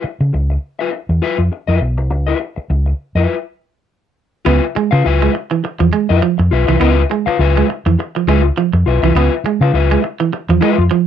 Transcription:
0.04 muted fingered electric bass stroke soft
0.04 muted clean electric guitar stroke soft
0.20 0.30 C#3 medium
0.20 muted clean electric guitar stroke soft
0.33 0.56 C#2 medium
0.33 muted clean electric guitar stroke soft
0.50 muted clean electric guitar stroke soft
0.79 0.92 F4 medium
0.79 0.92 B4 medium
0.79 0.93 E5 medium
0.93 muted clean electric guitar stroke soft
1.09 1.19 E2 medium
1.09 muted clean electric guitar stroke soft
1.22 1.40 F4 medium
1.22 1.40 B4 medium
1.22 1.38 E5 medium
1.38 1.48 F2 medium
1.38 muted clean electric guitar stroke soft
1.52 muted clean electric guitar stroke soft
1.67 1.78 F2 medium
1.67 1.80 F4 medium
1.67 1.81 B4 medium
1.67 1.81 E5 medium
1.81 1.97 B1 medium
1.81 muted clean electric guitar stroke soft
1.97 2.10 C2 medium
1.97 muted clean electric guitar stroke soft
2.10 2.32 C#2 loud
2.10 muted clean electric guitar stroke soft
2.27 2.39 F4 medium
2.27 2.39 B4 medium
2.27 2.40 E5 medium
2.40 muted clean electric guitar stroke soft
2.56 muted clean electric guitar stroke soft
2.56 muted fingered electric bass stroke soft
2.70 2.92 C#2 loud
2.70 muted clean electric guitar stroke soft
2.86 muted clean electric guitar stroke soft
3.15 3.25 F2 medium
3.15 3.35 F4 medium
3.15 3.35 B4 medium
3.15 3.34 E5 medium
4.45 4.58 C#2 loud
4.45 4.60 B3 loud
4.45 4.63 F4 medium
4.45 4.64 B4 medium
4.45 4.64 E5 medium
4.75 4.90 G#3 medium
4.75 muted clean electric guitar stroke soft
4.75 muted fingered electric bass stroke soft
4.91 5.02 C#3 loud
4.91 5.03 F4 medium
4.91 5.03 B4 medium
4.91 5.02 F5 medium
4.91 muted clean electric guitar stroke soft
5.04 5.27 C#2 medium
5.04 5.32 F4 medium
5.04 5.33 B4 loud
5.04 5.33 E5 loud
5.22 5.33 G#3 medium
5.34 muted clean electric guitar stroke soft
5.51 5.62 E3 medium
5.51 muted clean electric guitar stroke soft
5.64 muted clean electric guitar stroke soft
5.79 5.90 E2 medium
5.79 5.91 F3 medium
5.79 muted clean electric guitar stroke soft
5.93 6.07 G#3 medium
6.09 6.19 F2 medium
6.09 6.20 F4 medium
6.09 6.21 B4 medium
6.09 6.21 E5 loud
6.21 6.36 F3 medium
6.21 muted clean electric guitar stroke soft
6.38 6.49 F2 medium
6.38 muted clean electric guitar stroke medium
6.51 6.64 B1 loud
6.51 6.65 F4 medium
6.51 6.66 B4 medium
6.51 6.66 E5 medium
6.68 6.78 C2 medium
6.68 6.79 E3 medium
6.68 6.79 F4 medium
6.68 6.79 B4 medium
6.68 6.79 E5 medium
6.80 7.03 C#2 loud
6.80 6.95 B3 loud
6.80 7.02 F4 loud
6.80 7.02 B4 loud
6.80 7.02 E5 medium
7.10 7.24 G#3 medium
7.10 muted clean electric guitar stroke medium
7.26 7.38 F4 medium
7.26 7.38 B4 medium
7.26 7.37 F5 medium
7.26 muted fingered electric bass stroke soft
7.26 muted clean electric guitar stroke soft
7.39 7.61 C#2 loud
7.39 7.66 F4 medium
7.39 7.67 B4 medium
7.39 7.67 E5 loud
7.57 7.67 G#3 medium
7.69 muted clean electric guitar stroke soft
7.86 7.95 F2 medium
7.86 7.97 E3 medium
7.86 muted clean electric guitar stroke medium
7.99 muted clean electric guitar stroke soft
8.15 8.26 F3 medium
8.15 muted clean electric guitar stroke soft
8.28 8.49 C#2 loud
8.28 8.42 G#3 medium
8.28 8.45 F4 medium
8.28 8.44 B4 medium
8.28 8.43 E5 loud
8.44 muted clean electric guitar stroke medium
8.57 8.71 F3 medium
8.57 muted clean electric guitar stroke soft
8.73 8.83 F2 medium
8.73 muted clean electric guitar stroke soft
8.86 8.98 B1 medium
8.86 9.00 F4 medium
8.86 9.01 B4 medium
8.86 9.01 E5 medium
9.03 9.12 C2 medium
9.03 9.14 E3 medium
9.03 9.15 F4 medium
9.03 9.14 B4 medium
9.03 9.14 E5 medium
9.15 9.27 C#2 loud
9.15 9.30 B3 loud
9.15 9.33 F4 medium
9.15 9.33 B4 medium
9.15 9.34 E5 medium
9.44 9.59 G#3 medium
9.44 muted fingered electric bass stroke soft
9.44 muted clean electric guitar stroke soft
9.61 9.70 C#3 loud
9.61 9.73 F4 medium
9.61 9.73 B4 medium
9.61 9.72 F5 medium
9.61 muted clean electric guitar stroke medium
9.73 9.95 C#2 medium
9.73 10.01 F4 medium
9.73 10.01 B4 medium
9.73 10.02 E5 medium
9.91 10.02 G#3 medium
10.03 muted clean electric guitar stroke soft
10.20 10.31 E3 medium
10.20 muted clean electric guitar stroke medium
10.33 muted clean electric guitar stroke soft
10.49 10.58 E2 medium
10.49 10.60 F3 medium
10.49 muted clean electric guitar stroke soft
10.61 10.76 G#3 medium
10.61 10.82 F4 medium
10.61 10.79 B4 medium
10.61 10.77 E5 medium
10.78 10.88 F2 medium
10.78 muted clean electric guitar stroke medium
10.91 11.05 F3 medium
10.91 muted clean electric guitar stroke soft

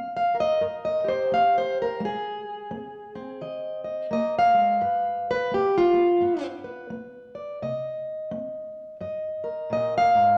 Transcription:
0.00 0.56 C4 medium
0.17 0.39 F5 medium
0.35 0.60 A#4 soft
0.40 0.62 D#5 loud
0.61 1.26 G2 medium
0.61 1.08 A#4 soft
0.85 1.08 D#5 medium
1.04 2.03 G4 medium
1.08 1.32 C5 medium
1.32 1.96 C4 medium
1.32 1.56 F5 medium
1.58 1.80 C5 loud
1.82 2.03 A#4 loud
2.00 2.65 G#3 medium
2.05 3.43 G#4 medium
2.71 3.14 C4 medium
3.15 4.10 C4 medium
3.41 4.06 D#3 medium
3.41 3.83 D#5 soft
3.84 4.11 D#5 soft
4.11 4.54 A#3 medium
4.11 4.35 D#5 loud
4.38 5.30 F5 loud
4.54 4.81 G#3 medium
4.81 5.46 G2 medium
4.81 5.28 B4 medium
5.31 5.53 B4 loud
5.52 5.93 B3 medium
5.52 5.76 G4 medium
5.78 6.46 F4 loud
5.94 6.20 B3 soft
6.21 6.85 G2 medium
6.21 6.89 B3 soft
6.64 7.58 B4 medium
6.90 7.55 B3 medium
7.35 7.62 D5 soft
7.62 8.26 C3 medium
7.62 9.00 D#5 medium
8.31 8.96 C4 medium
9.00 9.65 G2 medium
9.00 9.71 D#5 soft
9.44 10.37 A#4 medium
9.70 10.13 A#2 medium
9.70 9.95 D#5 loud
9.98 10.37 F5 loud
10.15 10.37 G#2 medium

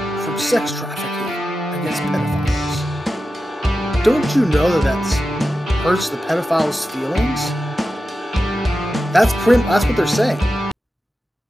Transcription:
0.00 0.40 G3 loud
0.00 2.44 A4 medium
0.00 2.45 D5 medium
0.00 2.44 F#5 medium
0.39 0.68 D3 loud
0.69 0.94 D3 medium
0.98 1.28 G3 loud
1.27 1.87 F3 loud
1.88 2.45 D3 loud
1.88 snare medium
2.04 high tom medium
2.18 mid tom loud
2.32 floor tom medium
2.46 2.74 D3 loud
2.46 7.14 F#4 medium
2.46 7.13 A4 medium
2.46 7.15 D5 medium
2.46 kick loud
2.46 crash loud
2.75 3.00 D3 medium
2.75 ride medium
3.06 snare loud
3.06 ride loud
3.35 ride medium
3.64 3.94 G3 loud
3.64 kick loud
3.64 ride loud
3.93 4.24 F3 loud
3.93 kick loud
3.93 ride medium
4.23 4.49 D3 medium
4.23 snare loud
4.23 ride loud
4.52 5.11 G3 loud
4.52 kick loud
4.52 ride medium
4.81 kick loud
4.81 ride loud
5.11 5.38 D3 loud
5.11 kick loud
5.11 ride medium
5.39 5.64 D3 medium
5.39 snare loud
5.39 ride loud
5.68 5.98 G3 loud
5.68 kick loud
5.68 ride medium
5.99 ride loud
6.29 ride medium
6.59 snare loud
6.59 ride medium
6.89 ride medium
7.13 7.46 D3 loud
7.13 10.72 A4 medium
7.13 10.72 D5 medium
7.13 10.72 F#5 medium
7.13 ride loud
7.18 kick loud
7.47 7.71 D3 medium
7.47 ride medium
7.78 snare loud
7.78 ride loud
8.08 ride medium
8.34 8.64 G3 loud
8.34 kick loud
8.34 ride loud
8.65 8.94 F3 loud
8.65 kick loud
8.65 ride medium
8.94 9.18 D3 medium
8.94 snare loud
8.94 ride loud
9.24 9.82 G3 loud
9.24 kick loud
9.24 ride medium
9.54 kick loud
9.54 ride loud
9.83 10.11 D3 loud
9.83 kick loud
9.83 ride medium
10.12 10.37 D3 medium
10.12 snare loud
10.12 ride loud
10.41 10.70 G3 loud
10.41 kick loud
10.41 ride medium

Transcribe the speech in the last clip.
from sex trafficking against pedophiles? Don't you know that that hurts the pedophiles' feelings? That's prim- that's what they're saying.